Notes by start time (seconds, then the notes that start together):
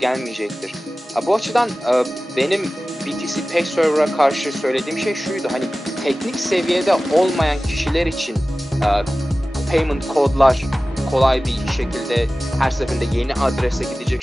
Already playing: C#3 E3 G#3 D#5, riser
0.02 E4, open hi-hat
0.14 G#3 C#4 D#4 E4 D#5, snare, closed hi-hat, tambourine
0.25 closed hi-hat, tambourine
0.38 E4, tambourine
0.50 G#3 C#4 D#4 E4 C#5, snare, open hi-hat
0.62 closed hi-hat, tambourine
0.74 E4, snare, closed hi-hat, tambourine
0.86 G#3 C#4 D#4 E4 B4, tambourine
0.97 open hi-hat
1.09 E4, closed hi-hat, tambourine
1.21 G#3 C#4 D#4 E4 D#5, closed hi-hat, tambourine
1.33 tambourine
1.45 G#3 C#4 D#4 E4 C#5, snare, open hi-hat
1.57 C#4, closed hi-hat, tambourine
1.69 G#3 C#4 D#4 E4 C#5, snare, closed hi-hat, tambourine
1.81 E4, tambourine
1.93 C#4, open hi-hat
2.05 G#3 C#4 D#4 E4 D#5, closed hi-hat, tambourine
2.16 E4, closed hi-hat, tambourine
2.29 C#4, tambourine
2.40 G#3 C#4 D#4 E4 C#5, snare, open hi-hat
2.52 E4, closed hi-hat, tambourine
2.64 C#4, snare, closed hi-hat, tambourine
2.76 G#3 C#4 D#4 E4 B4, tambourine
2.88 E4, open hi-hat
3.00 C#4, snare, closed hi-hat, tambourine
3.11 G#3 C#4 D#4 E4 D#5, closed hi-hat, tambourine
3.23 E4, tambourine
3.35 G#3 C#4 D#4 E4 C#5, snare, open hi-hat
3.48 open hi-hat, tambourine
3.59 G#3 C#4 D#4 E4 C#5, snare, closed hi-hat, tambourine
3.71 C#4, tambourine
3.83 snare, open hi-hat
3.96 G#3 C#4 D#4 E4 D#5, closed hi-hat, tambourine
4.06 C#4, snare, closed hi-hat, tambourine
4.20 tambourine
4.31 G#3 C#4 D#4 E4 C#5, snare, open hi-hat
4.43 C#4, closed hi-hat, tambourine
4.54 G#3 C#4 D#4 E4 C#5, snare, closed hi-hat, tambourine
4.66 C#4, tambourine
4.78 snare, open hi-hat
4.91 G#3 C#4 D#4 E4 D#5, closed hi-hat, tambourine
5.01 C#4, snare, closed hi-hat, tambourine
5.15 tambourine
5.26 G#3 C#4 D#4 E4 C#5, snare, open hi-hat
5.38 C#4, closed hi-hat, tambourine
5.49 G#3 C#4 D#4 E4 C#5, snare, closed hi-hat, tambourine
5.62 C#4, snare, tambourine
5.74 snare, open hi-hat
5.86 G#3 C#4 D#4 E4 D#5, snare, closed hi-hat, tambourine
5.97 G#3 C#4 D#4 E4 C#5, snare, closed hi-hat, tambourine
6.10 C#4, snare, tambourine
6.21 snare, open hi-hat
6.33 G#3 C#4 D#4 E4 D#5, snare, closed hi-hat, tambourine
6.45 G#3 C#4 D#4 E4 C#5, snare, closed hi-hat, tambourine
6.51 snare
6.57 C#4, snare, tambourine
6.63 snare
6.69 G#3 C#4 D#4 E4 C#5, snare, open hi-hat
6.75 snare
6.81 C#4, snare, closed hi-hat, tambourine
6.87 snare
6.93 G#3 C#4 D#4 E4 C#5, snare, closed hi-hat, tambourine
6.99 snare
7.05 C#4, snare, tambourine
7.11 snare
7.16 G#3 C#4 D#4 E4 C#5, snare, open hi-hat
7.23 snare
7.28 C#4, snare, open hi-hat, tambourine
7.35 snare
7.40 C#3 E3 G#3 C#4 D#4 E4 C#5 D#5, kick, closed hi-hat, crash, tambourine
7.53 closed hi-hat
7.64 C#2 E4, kick, open hi-hat, tambourine
7.76 G#3 C#4 D#4 E4 D#5, closed hi-hat, tambourine
7.88 kick, clap, closed hi-hat, tambourine
8.00 B1 E4, closed hi-hat
8.12 G#3 C#4 D#4 E4 C#5, open hi-hat, tambourine
8.24 closed hi-hat, tambourine
8.35 C#2 E4, kick, closed hi-hat, tambourine
8.48 G#3 C#4 D#4 E4 B4, open hi-hat
8.59 open hi-hat, tambourine
8.72 C#2 E4, closed hi-hat, tambourine
8.83 G#3 C#4 D#4 E4 D#5, kick, clap, closed hi-hat
9.06 C#2 G#3 C#4 D#4 E4 C#5, open hi-hat, tambourine
9.19 C#4, closed hi-hat, tambourine
9.31 G#3 C#4 D#4 E4 C#5, kick, closed hi-hat, tambourine
9.43 E4, closed hi-hat
9.54 C#2 C#4, open hi-hat, tambourine
9.67 G#3 C#4 D#4 E4 D#5, closed hi-hat, tambourine
9.78 E4, kick, clap, closed hi-hat, tambourine
9.91 B1 C#4, closed hi-hat
10.02 G#3 C#4 D#4 E4 C#5, open hi-hat, tambourine
10.15 E4, closed hi-hat, tambourine
10.26 C#2 C#4, kick, closed hi-hat, tambourine
10.38 G#3 C#4 D#4 E4 B4
10.50 E4, kick, open hi-hat, tambourine
10.62 C#2 C#4, closed hi-hat, tambourine
10.73 G#3 C#4 D#4 E4 D#5, kick, clap, closed hi-hat, tambourine
10.86 E4
10.96 C#2 G#3 C#4 D#4 E4 C#5, open hi-hat, tambourine
11.10 open hi-hat, tambourine
11.21 G#3 C#4 D#4 E4 C#5, kick, closed hi-hat, tambourine
11.34 C#4, closed hi-hat
11.45 C#2, kick, open hi-hat, tambourine
11.57 G#3 C#4 D#4 E4 D#5, closed hi-hat, tambourine
11.68 C#4, kick, clap, closed hi-hat, tambourine
11.81 B1, closed hi-hat
11.92 G#3 C#4 D#4 E4 C#5, open hi-hat, tambourine
12.05 C#4, closed hi-hat, tambourine
12.16 C#2, kick, closed hi-hat, tambourine
12.29 G#3 C#4 D#4 E4 B4, open hi-hat
12.40 C#4, open hi-hat, tambourine
12.52 C#2, closed hi-hat, tambourine
12.63 G#3 C#4 D#4 E4 D#5, kick, clap, closed hi-hat, tambourine
12.77 C#4
12.88 C#2 G#3 C#4 D#4 E4 C#5, open hi-hat, tambourine
13.00 E4, closed hi-hat, tambourine
13.11 G#3 C#4 D#4 E4 C#5, kick, closed hi-hat, tambourine
13.24 closed hi-hat
13.35 C#2 E4, open hi-hat, tambourine
13.48 G#3 C#4 D#4 E4 D#5, closed hi-hat, tambourine
13.59 kick, clap, closed hi-hat, tambourine
13.72 B1 E4, closed hi-hat
13.83 G#3 C#4 D#4 E4 C#5, open hi-hat, tambourine
13.95 closed hi-hat, tambourine
14.07 G#1 E4, kick, closed hi-hat, tambourine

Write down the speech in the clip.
gelmeyecektir. Ha, Bu açıdan e, benim BTC Pay Server'a karşı söylediğim şey şuydu. Hani teknik seviyede olmayan kişiler için e, payment kodlar kolay bir şekilde her seferinde yeni adrese gidecek